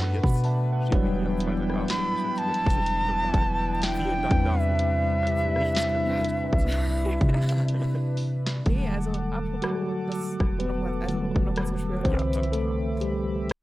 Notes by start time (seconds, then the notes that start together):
Already playing: F#2 A3 B3 D4 F#4 B4 F#5
0.24 B2 F#5 B5, kick
0.44 E5 A5, open hi-hat
0.72 B4 F#5
0.90 E1 E3 F#3 B3 D4 E4 G5, kick, closed hi-hat
0.95 G3 B4
1.40 closed hi-hat
1.70 cross-stick
1.88 B5, snare, closed hi-hat
2.38 A5, closed hi-hat
2.54 closed hi-hat
2.66 E1, kick, closed hi-hat
2.86 closed hi-hat
3.34 E1, kick, closed hi-hat
3.82 G5, snare, closed hi-hat
4.29 E2 C3 G3 C4 D4 E4 B4, kick, closed hi-hat
4.34 B4
4.60 E5
4.79 closed hi-hat
5.27 closed hi-hat
5.56 cross-stick
5.75 snare, closed hi-hat
6.25 closed hi-hat
6.53 C2, kick
6.73 closed hi-hat
7.21 C3, kick, closed hi-hat
7.49 closed hi-hat
7.69 closed hi-hat
8.17 open hi-hat
8.47 snare
8.66 E1 D3 F#3 G3 A3 A4 F#5 A5 D6, kick, closed hi-hat
9.14 closed hi-hat
9.62 F#3 F#4, cross-stick, closed hi-hat
10.12 closed hi-hat
10.40 E1, kick, cross-stick
10.59 B3 B4, closed hi-hat
11.08 D3 F#3 G3 A3, closed hi-hat
11.36 E1, kick
11.56 cross-stick, closed hi-hat
12.04 C2 D3 E3 C4 B4 C5 E5 B5 D6, kick, closed hi-hat
12.19 closed hi-hat
12.33 closed hi-hat
12.43 closed hi-hat
12.52 A3 A4, closed hi-hat
13.01 G3 G4, closed hi-hat
13.49 closed hi-hat